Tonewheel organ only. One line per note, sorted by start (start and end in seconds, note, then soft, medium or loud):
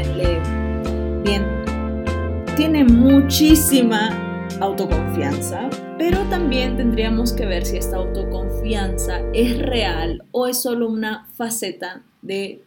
0.00 2.82 F4 medium
0.00 2.83 A4 medium
0.00 2.84 C5 medium
0.00 2.85 E5 medium
2.86 6.08 F4 medium
2.86 6.08 G4 medium
2.86 6.09 C5 medium
2.92 2.96 E5 medium
2.98 6.13 F5 medium
6.11 10.13 F4 medium
6.11 10.13 A4 medium
6.11 10.13 A#4 medium
6.11 10.12 D5 medium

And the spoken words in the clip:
en Leo. Bien, tiene muchísima autoconfianza, pero también tendríamos que ver si esta autoconfianza es real o es solo una faceta de